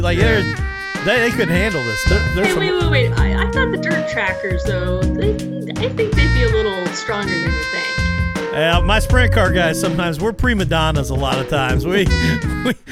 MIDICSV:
0, 0, Header, 1, 6, 480
1, 0, Start_track
1, 0, Tempo, 740741
1, 135, Time_signature, 4, 2, 24, 8
1, 8220, End_track
2, 0, Start_track
2, 0, Title_t, "Flute"
2, 0, Program_c, 0, 73
2, 1575, Note_on_c, 0, 68, 90
2, 1953, Note_on_c, 0, 70, 81
2, 1963, Note_off_c, 0, 68, 0
2, 2052, Note_off_c, 0, 70, 0
2, 2056, Note_on_c, 0, 70, 98
2, 2433, Note_on_c, 0, 75, 116
2, 2442, Note_off_c, 0, 70, 0
2, 2766, Note_off_c, 0, 75, 0
2, 2770, Note_on_c, 0, 73, 95
2, 3706, Note_off_c, 0, 73, 0
2, 5413, Note_on_c, 0, 70, 104
2, 5649, Note_on_c, 0, 72, 93
2, 5659, Note_off_c, 0, 70, 0
2, 5780, Note_off_c, 0, 72, 0
2, 5784, Note_on_c, 0, 73, 101
2, 6723, Note_off_c, 0, 73, 0
2, 8220, End_track
3, 0, Start_track
3, 0, Title_t, "Muted trumpet"
3, 0, Program_c, 1, 59
3, 108, Note_on_c, 1, 69, 74
3, 150, Note_on_c, 1, 70, 107
3, 160, Note_off_c, 1, 69, 0
3, 353, Note_on_c, 1, 66, 53
3, 362, Note_off_c, 1, 70, 0
3, 389, Note_on_c, 1, 67, 91
3, 399, Note_off_c, 1, 66, 0
3, 631, Note_on_c, 1, 68, 91
3, 641, Note_off_c, 1, 67, 0
3, 873, Note_on_c, 1, 70, 89
3, 883, Note_off_c, 1, 68, 0
3, 954, Note_on_c, 1, 71, 74
3, 964, Note_off_c, 1, 70, 0
3, 1012, Note_on_c, 1, 72, 97
3, 1022, Note_off_c, 1, 71, 0
3, 1824, Note_off_c, 1, 72, 0
3, 3994, Note_on_c, 1, 70, 98
3, 4231, Note_on_c, 1, 67, 82
3, 4241, Note_off_c, 1, 70, 0
3, 4469, Note_on_c, 1, 69, 81
3, 4479, Note_off_c, 1, 67, 0
3, 4702, Note_off_c, 1, 69, 0
3, 4708, Note_on_c, 1, 70, 97
3, 4842, Note_on_c, 1, 72, 96
3, 4852, Note_off_c, 1, 70, 0
3, 5659, Note_off_c, 1, 72, 0
3, 7837, Note_on_c, 1, 71, 100
3, 8031, Note_on_c, 1, 70, 56
3, 8040, Note_off_c, 1, 71, 0
3, 8073, Note_on_c, 1, 68, 81
3, 8082, Note_off_c, 1, 70, 0
3, 8220, Note_off_c, 1, 68, 0
3, 8220, End_track
4, 0, Start_track
4, 0, Title_t, "Tine electric piano"
4, 0, Program_c, 2, 4
4, 127, Note_on_c, 2, 48, 65
4, 132, Note_on_c, 2, 53, 58
4, 137, Note_on_c, 2, 58, 65
4, 142, Note_on_c, 2, 63, 80
4, 310, Note_off_c, 2, 48, 0
4, 313, Note_off_c, 2, 53, 0
4, 315, Note_off_c, 2, 58, 0
4, 318, Note_off_c, 2, 63, 0
4, 844, Note_on_c, 2, 48, 59
4, 850, Note_on_c, 2, 53, 59
4, 855, Note_on_c, 2, 58, 52
4, 862, Note_on_c, 2, 60, 67
4, 1029, Note_off_c, 2, 48, 0
4, 1032, Note_off_c, 2, 53, 0
4, 1034, Note_off_c, 2, 58, 0
4, 1037, Note_off_c, 2, 60, 0
4, 2285, Note_on_c, 2, 48, 69
4, 2290, Note_on_c, 2, 53, 68
4, 2297, Note_on_c, 2, 58, 70
4, 2299, Note_on_c, 2, 63, 76
4, 2585, Note_off_c, 2, 48, 0
4, 2588, Note_off_c, 2, 53, 0
4, 2591, Note_off_c, 2, 58, 0
4, 2592, Note_off_c, 2, 63, 0
4, 3243, Note_on_c, 2, 49, 77
4, 3251, Note_on_c, 2, 54, 79
4, 3254, Note_on_c, 2, 59, 80
4, 3258, Note_on_c, 2, 63, 94
4, 3928, Note_off_c, 2, 49, 0
4, 3932, Note_off_c, 2, 54, 0
4, 3934, Note_off_c, 2, 59, 0
4, 3936, Note_off_c, 2, 63, 0
4, 4681, Note_on_c, 2, 50, 63
4, 4686, Note_on_c, 2, 55, 59
4, 4691, Note_on_c, 2, 60, 55
4, 4697, Note_on_c, 2, 64, 68
4, 4867, Note_off_c, 2, 50, 0
4, 4870, Note_off_c, 2, 55, 0
4, 4872, Note_off_c, 2, 60, 0
4, 4875, Note_off_c, 2, 64, 0
4, 6123, Note_on_c, 2, 49, 72
4, 6129, Note_on_c, 2, 54, 70
4, 6133, Note_on_c, 2, 59, 66
4, 6139, Note_on_c, 2, 63, 72
4, 6181, Note_on_c, 2, 64, 89
4, 6185, Note_off_c, 2, 63, 0
4, 6480, Note_off_c, 2, 49, 0
4, 6483, Note_off_c, 2, 54, 0
4, 6485, Note_off_c, 2, 59, 0
4, 6509, Note_off_c, 2, 64, 0
4, 7094, Note_on_c, 2, 75, 54
4, 7099, Note_on_c, 2, 69, 54
4, 7226, Note_off_c, 2, 75, 0
4, 7229, Note_off_c, 2, 69, 0
4, 7236, Note_on_c, 2, 73, 64
4, 7240, Note_on_c, 2, 68, 53
4, 7331, Note_off_c, 2, 73, 0
4, 7333, Note_off_c, 2, 68, 0
4, 7334, Note_on_c, 2, 71, 71
4, 7338, Note_on_c, 2, 66, 60
4, 7466, Note_off_c, 2, 71, 0
4, 7468, Note_off_c, 2, 66, 0
4, 7477, Note_on_c, 2, 69, 68
4, 7481, Note_on_c, 2, 63, 60
4, 7571, Note_off_c, 2, 69, 0
4, 7574, Note_off_c, 2, 63, 0
4, 7580, Note_on_c, 2, 68, 75
4, 7584, Note_on_c, 2, 63, 62
4, 7710, Note_off_c, 2, 68, 0
4, 7711, Note_off_c, 2, 63, 0
4, 7720, Note_on_c, 2, 66, 69
4, 7726, Note_on_c, 2, 61, 51
4, 7945, Note_off_c, 2, 66, 0
4, 7948, Note_off_c, 2, 61, 0
4, 8048, Note_on_c, 2, 49, 66
4, 8054, Note_on_c, 2, 54, 62
4, 8059, Note_on_c, 2, 59, 61
4, 8065, Note_on_c, 2, 63, 71
4, 8220, Note_off_c, 2, 49, 0
4, 8220, Note_off_c, 2, 54, 0
4, 8220, Note_off_c, 2, 59, 0
4, 8220, Note_off_c, 2, 63, 0
4, 8220, End_track
5, 0, Start_track
5, 0, Title_t, "Upright bass"
5, 0, Program_c, 3, 32
5, 0, Note_on_c, 3, 30, 90
5, 82, Note_off_c, 3, 30, 0
5, 135, Note_on_c, 3, 32, 100
5, 316, Note_off_c, 3, 32, 0
5, 1336, Note_on_c, 3, 39, 99
5, 1516, Note_off_c, 3, 39, 0
5, 1822, Note_on_c, 3, 34, 88
5, 2000, Note_off_c, 3, 34, 0
5, 2058, Note_on_c, 3, 36, 117
5, 2238, Note_off_c, 3, 36, 0
5, 3013, Note_on_c, 3, 35, 105
5, 3195, Note_off_c, 3, 35, 0
5, 3253, Note_on_c, 3, 37, 82
5, 3434, Note_off_c, 3, 37, 0
5, 3730, Note_on_c, 3, 32, 83
5, 3913, Note_off_c, 3, 32, 0
5, 3970, Note_on_c, 3, 34, 107
5, 4153, Note_off_c, 3, 34, 0
5, 5170, Note_on_c, 3, 41, 83
5, 5353, Note_off_c, 3, 41, 0
5, 5659, Note_on_c, 3, 28, 89
5, 5838, Note_off_c, 3, 28, 0
5, 5896, Note_on_c, 3, 30, 106
5, 6076, Note_off_c, 3, 30, 0
5, 6854, Note_on_c, 3, 35, 97
5, 7095, Note_off_c, 3, 35, 0
5, 7095, Note_on_c, 3, 37, 81
5, 7276, Note_off_c, 3, 37, 0
5, 7582, Note_on_c, 3, 37, 90
5, 7760, Note_off_c, 3, 37, 0
5, 7817, Note_on_c, 3, 40, 100
5, 7997, Note_off_c, 3, 40, 0
5, 8220, End_track
6, 0, Start_track
6, 0, Title_t, "Drums"
6, 32, Note_on_c, 9, 82, 51
6, 97, Note_off_c, 9, 82, 0
6, 132, Note_on_c, 9, 42, 88
6, 136, Note_on_c, 9, 36, 118
6, 136, Note_on_c, 9, 82, 56
6, 197, Note_off_c, 9, 42, 0
6, 201, Note_off_c, 9, 36, 0
6, 201, Note_off_c, 9, 82, 0
6, 270, Note_on_c, 9, 82, 51
6, 335, Note_off_c, 9, 82, 0
6, 366, Note_on_c, 9, 42, 65
6, 367, Note_on_c, 9, 82, 38
6, 382, Note_on_c, 9, 36, 84
6, 431, Note_off_c, 9, 42, 0
6, 432, Note_off_c, 9, 82, 0
6, 446, Note_off_c, 9, 36, 0
6, 518, Note_on_c, 9, 82, 50
6, 583, Note_off_c, 9, 82, 0
6, 615, Note_on_c, 9, 38, 87
6, 618, Note_on_c, 9, 42, 81
6, 619, Note_on_c, 9, 82, 56
6, 680, Note_off_c, 9, 38, 0
6, 683, Note_off_c, 9, 42, 0
6, 684, Note_off_c, 9, 82, 0
6, 755, Note_on_c, 9, 63, 61
6, 755, Note_on_c, 9, 82, 38
6, 819, Note_off_c, 9, 63, 0
6, 819, Note_off_c, 9, 82, 0
6, 849, Note_on_c, 9, 42, 75
6, 855, Note_on_c, 9, 64, 59
6, 855, Note_on_c, 9, 82, 39
6, 914, Note_off_c, 9, 42, 0
6, 920, Note_off_c, 9, 64, 0
6, 920, Note_off_c, 9, 82, 0
6, 996, Note_on_c, 9, 82, 44
6, 1004, Note_on_c, 9, 36, 86
6, 1061, Note_off_c, 9, 82, 0
6, 1069, Note_off_c, 9, 36, 0
6, 1097, Note_on_c, 9, 82, 69
6, 1110, Note_on_c, 9, 42, 89
6, 1162, Note_off_c, 9, 82, 0
6, 1175, Note_off_c, 9, 42, 0
6, 1233, Note_on_c, 9, 82, 44
6, 1298, Note_off_c, 9, 82, 0
6, 1336, Note_on_c, 9, 82, 39
6, 1337, Note_on_c, 9, 36, 98
6, 1347, Note_on_c, 9, 42, 75
6, 1401, Note_off_c, 9, 82, 0
6, 1402, Note_off_c, 9, 36, 0
6, 1412, Note_off_c, 9, 42, 0
6, 1467, Note_on_c, 9, 36, 72
6, 1472, Note_on_c, 9, 63, 65
6, 1472, Note_on_c, 9, 82, 49
6, 1532, Note_off_c, 9, 36, 0
6, 1536, Note_off_c, 9, 63, 0
6, 1536, Note_off_c, 9, 82, 0
6, 1575, Note_on_c, 9, 82, 72
6, 1581, Note_on_c, 9, 38, 110
6, 1583, Note_on_c, 9, 42, 99
6, 1639, Note_off_c, 9, 82, 0
6, 1645, Note_off_c, 9, 38, 0
6, 1648, Note_off_c, 9, 42, 0
6, 1717, Note_on_c, 9, 82, 38
6, 1782, Note_off_c, 9, 82, 0
6, 1817, Note_on_c, 9, 42, 71
6, 1818, Note_on_c, 9, 64, 49
6, 1818, Note_on_c, 9, 82, 42
6, 1823, Note_on_c, 9, 36, 96
6, 1882, Note_off_c, 9, 42, 0
6, 1883, Note_off_c, 9, 64, 0
6, 1883, Note_off_c, 9, 82, 0
6, 1888, Note_off_c, 9, 36, 0
6, 1958, Note_on_c, 9, 82, 50
6, 2023, Note_off_c, 9, 82, 0
6, 2056, Note_on_c, 9, 36, 112
6, 2056, Note_on_c, 9, 42, 86
6, 2058, Note_on_c, 9, 82, 59
6, 2121, Note_off_c, 9, 36, 0
6, 2121, Note_off_c, 9, 42, 0
6, 2123, Note_off_c, 9, 82, 0
6, 2190, Note_on_c, 9, 82, 52
6, 2255, Note_off_c, 9, 82, 0
6, 2287, Note_on_c, 9, 42, 62
6, 2293, Note_on_c, 9, 82, 34
6, 2301, Note_on_c, 9, 36, 81
6, 2351, Note_off_c, 9, 42, 0
6, 2358, Note_off_c, 9, 82, 0
6, 2366, Note_off_c, 9, 36, 0
6, 2434, Note_on_c, 9, 82, 47
6, 2499, Note_off_c, 9, 82, 0
6, 2533, Note_on_c, 9, 38, 105
6, 2536, Note_on_c, 9, 42, 68
6, 2539, Note_on_c, 9, 82, 62
6, 2597, Note_off_c, 9, 38, 0
6, 2601, Note_off_c, 9, 42, 0
6, 2603, Note_off_c, 9, 82, 0
6, 2670, Note_on_c, 9, 63, 56
6, 2670, Note_on_c, 9, 82, 37
6, 2735, Note_off_c, 9, 63, 0
6, 2735, Note_off_c, 9, 82, 0
6, 2767, Note_on_c, 9, 46, 44
6, 2775, Note_on_c, 9, 64, 58
6, 2775, Note_on_c, 9, 82, 44
6, 2831, Note_off_c, 9, 46, 0
6, 2840, Note_off_c, 9, 64, 0
6, 2840, Note_off_c, 9, 82, 0
6, 2914, Note_on_c, 9, 82, 40
6, 2920, Note_on_c, 9, 36, 92
6, 2979, Note_off_c, 9, 82, 0
6, 2985, Note_off_c, 9, 36, 0
6, 3016, Note_on_c, 9, 82, 72
6, 3024, Note_on_c, 9, 42, 89
6, 3081, Note_off_c, 9, 82, 0
6, 3089, Note_off_c, 9, 42, 0
6, 3152, Note_on_c, 9, 82, 44
6, 3217, Note_off_c, 9, 82, 0
6, 3253, Note_on_c, 9, 36, 92
6, 3255, Note_on_c, 9, 82, 46
6, 3260, Note_on_c, 9, 42, 72
6, 3318, Note_off_c, 9, 36, 0
6, 3320, Note_off_c, 9, 82, 0
6, 3325, Note_off_c, 9, 42, 0
6, 3382, Note_on_c, 9, 36, 87
6, 3392, Note_on_c, 9, 63, 69
6, 3392, Note_on_c, 9, 82, 45
6, 3397, Note_on_c, 9, 38, 28
6, 3447, Note_off_c, 9, 36, 0
6, 3457, Note_off_c, 9, 63, 0
6, 3457, Note_off_c, 9, 82, 0
6, 3462, Note_off_c, 9, 38, 0
6, 3494, Note_on_c, 9, 42, 94
6, 3497, Note_on_c, 9, 82, 71
6, 3558, Note_off_c, 9, 42, 0
6, 3561, Note_off_c, 9, 82, 0
6, 3636, Note_on_c, 9, 82, 40
6, 3701, Note_off_c, 9, 82, 0
6, 3731, Note_on_c, 9, 42, 74
6, 3734, Note_on_c, 9, 38, 91
6, 3736, Note_on_c, 9, 64, 49
6, 3736, Note_on_c, 9, 82, 37
6, 3796, Note_off_c, 9, 42, 0
6, 3799, Note_off_c, 9, 38, 0
6, 3801, Note_off_c, 9, 64, 0
6, 3801, Note_off_c, 9, 82, 0
6, 3872, Note_on_c, 9, 38, 79
6, 3881, Note_on_c, 9, 82, 54
6, 3937, Note_off_c, 9, 38, 0
6, 3946, Note_off_c, 9, 82, 0
6, 3967, Note_on_c, 9, 49, 86
6, 3970, Note_on_c, 9, 36, 112
6, 3981, Note_on_c, 9, 82, 59
6, 4032, Note_off_c, 9, 49, 0
6, 4035, Note_off_c, 9, 36, 0
6, 4046, Note_off_c, 9, 82, 0
6, 4112, Note_on_c, 9, 82, 46
6, 4177, Note_off_c, 9, 82, 0
6, 4197, Note_on_c, 9, 42, 67
6, 4211, Note_on_c, 9, 82, 39
6, 4215, Note_on_c, 9, 36, 80
6, 4262, Note_off_c, 9, 42, 0
6, 4276, Note_off_c, 9, 82, 0
6, 4280, Note_off_c, 9, 36, 0
6, 4357, Note_on_c, 9, 82, 47
6, 4422, Note_off_c, 9, 82, 0
6, 4445, Note_on_c, 9, 38, 92
6, 4448, Note_on_c, 9, 42, 86
6, 4457, Note_on_c, 9, 82, 60
6, 4509, Note_off_c, 9, 38, 0
6, 4513, Note_off_c, 9, 42, 0
6, 4522, Note_off_c, 9, 82, 0
6, 4590, Note_on_c, 9, 63, 55
6, 4590, Note_on_c, 9, 82, 40
6, 4655, Note_off_c, 9, 63, 0
6, 4655, Note_off_c, 9, 82, 0
6, 4682, Note_on_c, 9, 42, 70
6, 4697, Note_on_c, 9, 64, 61
6, 4697, Note_on_c, 9, 82, 47
6, 4747, Note_off_c, 9, 42, 0
6, 4762, Note_off_c, 9, 64, 0
6, 4762, Note_off_c, 9, 82, 0
6, 4833, Note_on_c, 9, 82, 39
6, 4838, Note_on_c, 9, 36, 93
6, 4897, Note_off_c, 9, 82, 0
6, 4903, Note_off_c, 9, 36, 0
6, 4935, Note_on_c, 9, 82, 68
6, 4942, Note_on_c, 9, 42, 90
6, 5000, Note_off_c, 9, 82, 0
6, 5007, Note_off_c, 9, 42, 0
6, 5075, Note_on_c, 9, 82, 47
6, 5140, Note_off_c, 9, 82, 0
6, 5171, Note_on_c, 9, 36, 97
6, 5174, Note_on_c, 9, 82, 40
6, 5178, Note_on_c, 9, 42, 70
6, 5236, Note_off_c, 9, 36, 0
6, 5238, Note_off_c, 9, 82, 0
6, 5243, Note_off_c, 9, 42, 0
6, 5302, Note_on_c, 9, 36, 70
6, 5312, Note_on_c, 9, 63, 66
6, 5312, Note_on_c, 9, 82, 47
6, 5367, Note_off_c, 9, 36, 0
6, 5377, Note_off_c, 9, 63, 0
6, 5377, Note_off_c, 9, 82, 0
6, 5414, Note_on_c, 9, 38, 118
6, 5416, Note_on_c, 9, 82, 78
6, 5417, Note_on_c, 9, 42, 93
6, 5479, Note_off_c, 9, 38, 0
6, 5481, Note_off_c, 9, 42, 0
6, 5481, Note_off_c, 9, 82, 0
6, 5556, Note_on_c, 9, 82, 38
6, 5621, Note_off_c, 9, 82, 0
6, 5654, Note_on_c, 9, 42, 69
6, 5657, Note_on_c, 9, 64, 52
6, 5657, Note_on_c, 9, 82, 36
6, 5660, Note_on_c, 9, 36, 94
6, 5719, Note_off_c, 9, 42, 0
6, 5722, Note_off_c, 9, 64, 0
6, 5722, Note_off_c, 9, 82, 0
6, 5725, Note_off_c, 9, 36, 0
6, 5799, Note_on_c, 9, 82, 50
6, 5863, Note_off_c, 9, 82, 0
6, 5895, Note_on_c, 9, 36, 126
6, 5896, Note_on_c, 9, 42, 77
6, 5903, Note_on_c, 9, 82, 55
6, 5960, Note_off_c, 9, 36, 0
6, 5960, Note_off_c, 9, 42, 0
6, 5968, Note_off_c, 9, 82, 0
6, 6035, Note_on_c, 9, 82, 47
6, 6100, Note_off_c, 9, 82, 0
6, 6125, Note_on_c, 9, 42, 68
6, 6133, Note_on_c, 9, 82, 37
6, 6140, Note_on_c, 9, 36, 82
6, 6190, Note_off_c, 9, 42, 0
6, 6198, Note_off_c, 9, 82, 0
6, 6205, Note_off_c, 9, 36, 0
6, 6279, Note_on_c, 9, 82, 48
6, 6343, Note_off_c, 9, 82, 0
6, 6376, Note_on_c, 9, 38, 94
6, 6377, Note_on_c, 9, 82, 57
6, 6379, Note_on_c, 9, 42, 77
6, 6441, Note_off_c, 9, 38, 0
6, 6442, Note_off_c, 9, 82, 0
6, 6444, Note_off_c, 9, 42, 0
6, 6512, Note_on_c, 9, 63, 51
6, 6512, Note_on_c, 9, 82, 39
6, 6577, Note_off_c, 9, 63, 0
6, 6577, Note_off_c, 9, 82, 0
6, 6608, Note_on_c, 9, 42, 60
6, 6619, Note_on_c, 9, 64, 63
6, 6619, Note_on_c, 9, 82, 43
6, 6672, Note_off_c, 9, 42, 0
6, 6684, Note_off_c, 9, 64, 0
6, 6684, Note_off_c, 9, 82, 0
6, 6759, Note_on_c, 9, 82, 42
6, 6763, Note_on_c, 9, 36, 88
6, 6824, Note_off_c, 9, 82, 0
6, 6827, Note_off_c, 9, 36, 0
6, 6860, Note_on_c, 9, 82, 73
6, 6868, Note_on_c, 9, 42, 94
6, 6925, Note_off_c, 9, 82, 0
6, 6933, Note_off_c, 9, 42, 0
6, 6999, Note_on_c, 9, 82, 45
6, 7064, Note_off_c, 9, 82, 0
6, 7095, Note_on_c, 9, 36, 90
6, 7100, Note_on_c, 9, 42, 70
6, 7101, Note_on_c, 9, 82, 48
6, 7160, Note_off_c, 9, 36, 0
6, 7165, Note_off_c, 9, 42, 0
6, 7165, Note_off_c, 9, 82, 0
6, 7225, Note_on_c, 9, 36, 74
6, 7238, Note_on_c, 9, 63, 66
6, 7238, Note_on_c, 9, 82, 50
6, 7243, Note_on_c, 9, 38, 32
6, 7290, Note_off_c, 9, 36, 0
6, 7303, Note_off_c, 9, 63, 0
6, 7303, Note_off_c, 9, 82, 0
6, 7308, Note_off_c, 9, 38, 0
6, 7337, Note_on_c, 9, 38, 117
6, 7339, Note_on_c, 9, 42, 101
6, 7341, Note_on_c, 9, 82, 74
6, 7402, Note_off_c, 9, 38, 0
6, 7404, Note_off_c, 9, 42, 0
6, 7405, Note_off_c, 9, 82, 0
6, 7481, Note_on_c, 9, 82, 39
6, 7546, Note_off_c, 9, 82, 0
6, 7577, Note_on_c, 9, 42, 76
6, 7581, Note_on_c, 9, 64, 50
6, 7581, Note_on_c, 9, 82, 38
6, 7583, Note_on_c, 9, 36, 92
6, 7641, Note_off_c, 9, 42, 0
6, 7646, Note_off_c, 9, 64, 0
6, 7646, Note_off_c, 9, 82, 0
6, 7648, Note_off_c, 9, 36, 0
6, 7722, Note_on_c, 9, 82, 54
6, 7787, Note_off_c, 9, 82, 0
6, 7816, Note_on_c, 9, 36, 123
6, 7816, Note_on_c, 9, 42, 80
6, 7826, Note_on_c, 9, 82, 61
6, 7881, Note_off_c, 9, 36, 0
6, 7881, Note_off_c, 9, 42, 0
6, 7891, Note_off_c, 9, 82, 0
6, 7955, Note_on_c, 9, 82, 50
6, 8020, Note_off_c, 9, 82, 0
6, 8047, Note_on_c, 9, 42, 65
6, 8056, Note_on_c, 9, 82, 36
6, 8062, Note_on_c, 9, 36, 82
6, 8112, Note_off_c, 9, 42, 0
6, 8121, Note_off_c, 9, 82, 0
6, 8126, Note_off_c, 9, 36, 0
6, 8198, Note_on_c, 9, 82, 50
6, 8220, Note_off_c, 9, 82, 0
6, 8220, End_track
0, 0, End_of_file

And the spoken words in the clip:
Like, Yeah. they're they, they couldn't handle this There- stuff. there's hey, some, wait, wait, wait. I, I thought the dirt trackers, though, they, they, I think they'd be a little stronger than you think. Uh, my sprint car guys sometimes we're prima donnas a lot of times. We we